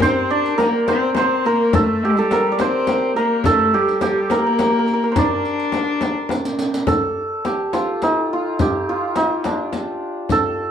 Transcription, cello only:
0.02 C4
0.31 D4
0.60 A#3
0.88 C4
1.15 C4
1.45 A#3
1.73 A3
2.03 G3
2.60 C4
3.17 A#3
3.46 A3
3.74 G3
4.03 G3
4.31 A#3
5.17 D4

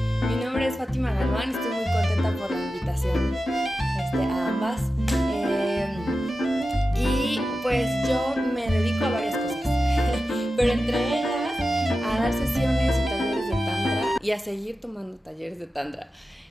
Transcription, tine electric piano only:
4.14 C4
4.32 C4
4.48 A3
4.97 A3
5.15 C4
5.33 D4
5.47 E4 F4
5.55 E4
5.63 F4
5.96 F3
6.10 A3
6.29 B3
6.43 C4
6.60 D4
6.91 E3
7.08 G3
7.23 A3
7.40 B3
7.71 C4
8.66 A3
9.18 D4
9.51 E4
9.66 D4
10.17 A#3
10.32 A3
10.62 A#3
10.69 A3
10.77 A#3
11.10 D4
11.44 E4
11.59 D4
11.81 C4
11.91 A#3
12.13 A3 A#3
12.19 A#3
12.55 C4
13.05 E4
13.31 G4
13.36 F4
13.52 E4
14.02 G4

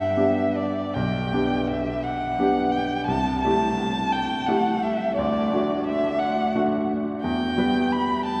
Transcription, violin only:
Already playing: E5
0.56 D5
0.94 G5
1.67 E5
2.03 F#5
2.72 G5
3.06 A5
3.41 A5
4.12 G5
4.46 F#5
4.82 E5
5.17 D5
5.86 E5
6.19 F#5
7.23 G5
7.92 B5
8.26 A5

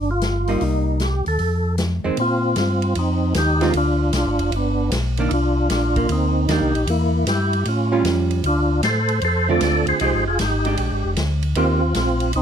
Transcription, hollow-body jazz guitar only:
0.48 G3 A#3 D#4
2.04 D#3 G#3 C4
3.61 D3 G#3 C4 F4
5.19 D#3 A#3 D4
5.97 A#3
6.49 D#3 A#3 D4
7.92 G3 C#4 F4
9.49 D3 A3 C4 F4
10.01 F3 G#3 D#4 G4
10.66 G#3 D4 G4
11.56 D#3 A#3 C4 G4

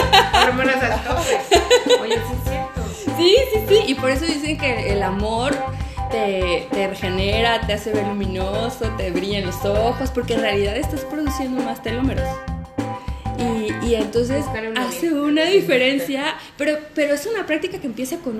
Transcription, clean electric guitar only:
0.03 C4 G4 B4
0.50 muted clean electric guitar stroke
0.63 C4 G4 C5
0.95 muted clean electric guitar stroke
1.11 C4 G4 B4
1.24 C4 G4 C5
1.42 muted clean electric guitar stroke
1.55 C4 G4 C5
1.72 muted clean electric guitar stroke
1.85 C4 G4 B4
2.02 muted clean electric guitar stroke
2.16 C4 G4 B4
2.33 muted clean electric guitar stroke
2.46 C4 G4 C5
2.94 muted clean electric guitar stroke
3.07 C4 G4 B4
3.37 muted clean electric guitar stroke
3.54 C4 G4 B4
3.67 C4 G4 B4
3.84 muted clean electric guitar stroke
3.97 C4 G4 C5
4.15 muted clean electric guitar stroke
4.28 muted clean electric guitar stroke
4.45 muted clean electric guitar stroke
4.59 C4 G4 B4
4.76 C4 G4 C5
4.89 B3 F#4 A#4
5.01 C4 G4 B4
5.36 muted clean electric guitar stroke
5.50 C4 G4 C5
5.80 muted clean electric guitar stroke
5.97 C4 G4 B4
6.10 C4 G4 C5
6.28 muted clean electric guitar stroke
6.41 C4 G4 C5
6.58 muted clean electric guitar stroke
6.71 C4 G4 B4
6.88 muted clean electric guitar stroke
7.02 C4 G4 B4
7.32 C4 G4 C5
7.79 muted clean electric guitar stroke
7.93 C4 G4 B4
8.23 muted clean electric guitar stroke
8.40 C4 G4 B4
8.53 C4 G4 B4
8.70 muted clean electric guitar stroke
8.83 C4 G4 C5
9.00 muted clean electric guitar stroke
9.14 muted clean electric guitar stroke
9.31 muted clean electric guitar stroke
9.44 C4 G4 B4
9.60 C4 G4 C5
9.74 C4 G4 B4
10.22 muted clean electric guitar stroke
10.35 C4 G4 C5
10.65 muted clean electric guitar stroke
10.82 C4 G4 B4
10.96 C4 G4 C5
11.12 muted clean electric guitar stroke
11.26 C4 G4 C5
11.43 muted clean electric guitar stroke
11.56 C4 G4 B4
11.73 muted clean electric guitar stroke
11.86 C4 G4 B4
12.03 muted clean electric guitar stroke
12.17 C4 G4 C5
12.64 muted clean electric guitar stroke
12.78 C4 G4 B4
13.08 muted clean electric guitar stroke
13.25 C4 G4 B4
13.39 C4 G4 B4
13.55 muted clean electric guitar stroke
13.69 C4 G4 C5
13.86 muted clean electric guitar stroke
14.00 muted clean electric guitar stroke
14.16 muted clean electric guitar stroke
14.29 C4 G4 B4
14.46 C4 G4 C5

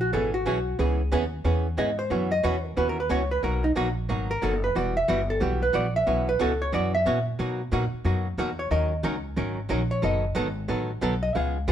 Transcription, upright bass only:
Already playing: A#1
0.13 G#1
0.46 B1
0.79 C#2
1.12 D#2
1.44 E2
1.78 G#2
2.11 F#2
2.44 E2
2.77 D#2
3.10 C#2
3.43 B1
3.76 A#1
4.09 G#1
4.42 F#1
4.75 E1
5.08 G1
5.41 B1
5.74 A#1
6.07 B1
6.40 C#2
6.73 F#2
7.06 A#2
7.39 B2
7.72 A#2
7.93 muted upright bass stroke
8.04 F#2
8.38 E2
8.71 D#2
9.04 C#2
9.37 G#1
9.70 A#1
10.03 F#1
10.36 G#1
10.69 A1
11.02 B1
11.35 C#2
11.68 D#2

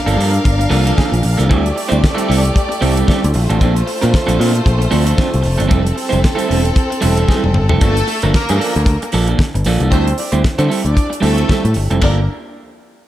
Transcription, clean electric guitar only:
0.06 F3 A#3 D4 A4
0.18 F3 A#3 D4 A4
0.32 muted clean electric guitar stroke
0.44 muted clean electric guitar stroke
0.59 muted clean electric guitar stroke
0.70 F3 A#3 D4 A4
0.85 F3 A#3 D4 A4
0.97 F3 A#3 D4 A4
1.12 muted clean electric guitar stroke
1.23 muted clean electric guitar stroke
1.38 F3 A#3 D4 A4
1.49 G3 C4 E4 A4
1.63 muted clean electric guitar stroke
1.75 muted clean electric guitar stroke
1.88 G3 C4 E4 C5
2.01 muted clean electric guitar stroke
2.15 G3 C4 E4 A4
2.28 G3 C4 E4 A4
2.43 muted clean electric guitar stroke
2.54 muted clean electric guitar stroke
2.69 muted clean electric guitar stroke
2.81 G3 C4 E4 A4
2.96 G3 C4 E4 A4
3.07 G3 C4 E4 A4
3.23 muted clean electric guitar stroke
3.34 muted clean electric guitar stroke
3.49 F3 C4 D4 A4
3.61 F3 C4 D4 A4
3.75 muted clean electric guitar stroke
3.87 muted clean electric guitar stroke
4.01 F3 C4 D4 A#4
4.12 muted clean electric guitar stroke
4.27 F3 C4 D4 A4
4.39 F3 C4 D4 A4
4.53 muted clean electric guitar stroke
4.66 muted clean electric guitar stroke
4.79 muted clean electric guitar stroke
4.91 F3 C4 D4 A4
5.05 F3 C4 D4 A4
5.17 F3 C4 D4 A4
5.31 muted clean electric guitar stroke
5.42 muted clean electric guitar stroke
5.58 F3 C4 D4 A4
5.68 G3 C4 E4 A4
5.83 muted clean electric guitar stroke
5.95 muted clean electric guitar stroke
6.09 G3 C4 E4 C5
6.22 muted clean electric guitar stroke
6.35 G3 C4 E4 A4
6.48 G3 C4 E4 A4
6.63 muted clean electric guitar stroke
6.76 muted clean electric guitar stroke
6.90 muted clean electric guitar stroke
7.01 G3 C4 E4 A4
7.17 G3 C4 E4 A4
7.28 G3 C4 E4 A4
7.44 muted clean electric guitar stroke
7.55 muted clean electric guitar stroke
7.69 G3 C4 E4 A4
7.80 F3 A#3 D4 A4
7.96 muted clean electric guitar stroke
8.08 muted clean electric guitar stroke
8.23 F3 A#3 D4 A#4
8.35 muted clean electric guitar stroke
8.49 F3 A#3 D4 A4
8.60 F3 A#3 D4 A4
8.75 muted clean electric guitar stroke
8.87 muted clean electric guitar stroke
9.03 muted clean electric guitar stroke
9.13 F3 A#3 D4 A4
9.29 F3 A#3 D4 A4
9.39 muted clean electric guitar stroke
9.54 muted clean electric guitar stroke
9.66 F3 A#3 D4 A4
9.82 F3 A#3 D4 A4
9.93 G3 C4 E4 A4
10.08 muted clean electric guitar stroke
10.20 muted clean electric guitar stroke
10.32 G3 C4 E4 C5
10.44 muted clean electric guitar stroke
10.59 G3 C4 E4 A4
10.69 G3 C4 E4 A4
10.83 muted clean electric guitar stroke
10.95 muted clean electric guitar stroke
11.10 muted clean electric guitar stroke
11.21 G3 C4 E4 A4
11.37 G3 C4 E4 A4
11.49 G3 C4 E4 A4
11.64 muted clean electric guitar stroke
11.77 muted clean electric guitar stroke
11.90 G3 C4 E4 A4
12.01 F3 A#3 D4 A4

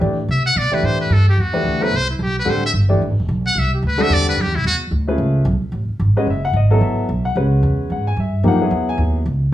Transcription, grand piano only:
0.00 E3 A3 D4 G4 D5
0.71 E3 A3 D4 G4 D5
1.53 E3 A3 D4 G4 B4
1.81 F#3 B3 E4 A4 C5
2.45 D3 G3 C4 F#4 A4
2.89 E3 A3 D4 G4 D5
3.98 D3 G3 C4 F#4 A4
5.07 A3 C#4 F4 G#4 B4
6.17 G#3 C#4 F#4 B4 D#5
6.30 E5
6.45 F#5
6.56 D#5
6.71 F#3 B3 E4 A4
6.83 E5
7.25 F#5
7.36 G#3 C#4 F#4 B4
7.92 F#5
8.07 G#5
8.20 E5
8.44 F3 A#3 D#4 G4
8.48 F#5
8.61 F#3 B3 E4 G#4
8.89 G#5

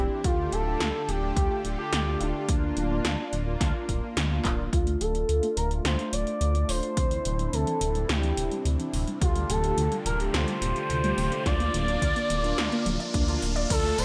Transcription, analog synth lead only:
Already playing: G4
0.24 F4
0.52 A4
1.08 G4
1.79 G4
2.21 D4
4.73 F4
5.01 A4
5.57 A#4
5.85 C5
6.13 D5
6.69 C5
7.54 A4
8.10 G4
9.22 F4
9.50 A4
10.06 A#4
10.34 C5
11.46 D5
13.70 A4
13.98 C5

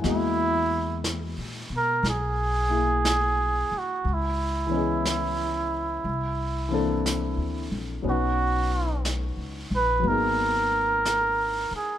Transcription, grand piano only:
Already playing: G#5
0.00 E3 G#3 A#3 D#5
0.05 F#4
2.69 A#3 E4 G#4
4.67 E3 B3
4.71 C#4 D#5
4.77 G#4
6.69 E3 A#3 C4
6.73 D4 A4
8.02 F#3 B3 C#4
8.07 D#4 B4
10.00 F#3 A#3
10.05 B3 D#4
10.10 G#4

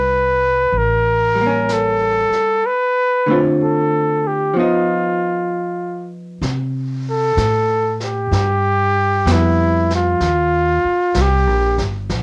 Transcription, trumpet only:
Already playing: B4
0.78 A#4
1.73 A4
2.66 B4
3.63 A4
4.27 G4
4.57 F4
7.11 A4
8.05 G4
9.32 E4
9.96 F4
11.21 G4

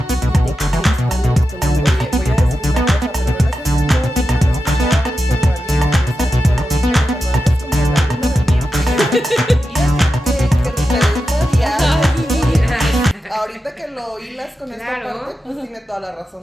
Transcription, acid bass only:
0.09 B3
0.22 B2
0.35 B2
0.47 E3
0.60 D3
0.73 E3
0.86 A3
0.98 B2
1.24 B2
1.36 B2
1.62 D3
1.87 B2
2.00 B2
2.13 B3
2.26 B2
2.38 B2
2.51 E3
2.64 D3
2.76 B3
2.89 B2
3.02 B3
3.27 B2
3.40 B2
3.65 D3
3.91 B2
4.03 B2
4.16 B3
4.29 B2
4.41 B2
4.54 E3
4.67 D3
4.80 B3
4.92 B2
5.05 B3
5.31 B2
5.43 B2
5.69 D3
5.94 B2
6.07 B2
6.19 B3
6.32 B2
6.45 B2
6.58 E3
6.70 D3
6.83 B3
6.96 B2
7.09 B3
7.34 B2
7.47 B2
7.72 D3
7.97 B2
8.10 B2
8.23 B3
8.36 B2
8.48 B2
8.61 E3
8.74 D3
8.87 B3
8.99 B2
9.12 B3
9.37 B2
9.50 B2
9.75 D3
10.01 B2
10.14 B2
10.26 B3
10.39 B2
10.52 B2
10.64 E3
10.77 D3
10.90 B3
11.03 B2
11.15 B3
11.41 B2
11.53 B2
11.79 D3
12.04 B2
12.17 B2
12.30 B3
12.42 B2
12.55 B2
12.68 E3
12.80 D3
12.93 B3
13.06 B2

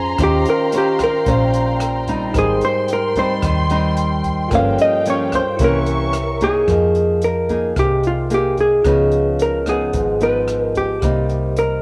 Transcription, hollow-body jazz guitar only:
0.23 G4
0.50 A#4
0.78 G4
1.04 A#4
2.39 G#4
2.65 C5
2.93 A#4
3.19 C5
4.55 F5
4.82 D#5
5.10 C#5
5.35 C5
5.64 A#4
6.44 G#4
7.25 A#4
7.79 G4
8.07 F4
8.34 G4
8.61 G#4
9.42 A#4
9.69 G#4
10.23 B4
10.63 A#4
10.77 G4
11.59 A#4

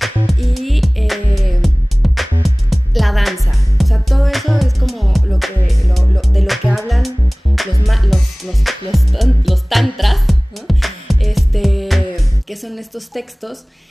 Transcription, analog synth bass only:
0.02 A2
0.16 A2
0.43 A1
0.70 A1
0.97 B1
1.24 A1
1.37 E1
1.51 D#1
1.64 E1
1.91 E1
2.18 E2
2.32 E2
2.59 E1
2.86 E1
3.13 F#1
3.40 E1
3.53 G1
3.67 G#1
3.80 A1
4.07 A1
4.34 A2
4.48 A2
4.75 A1
5.02 A1
5.29 B1
5.56 A1
5.70 A1
5.83 A#1
5.97 B1
6.24 B1
6.51 B2
6.64 B2
6.91 B1
7.18 B1
7.45 C#2
7.72 B1
7.86 G1
7.99 G#1
8.13 A1
8.53 G#1
8.94 B1
9.21 A1
9.75 A2
10.02 A1
10.16 D#1
10.29 E1
10.70 E1
11.10 F#1
11.37 E1
11.91 E2
12.18 E1
12.32 G#1

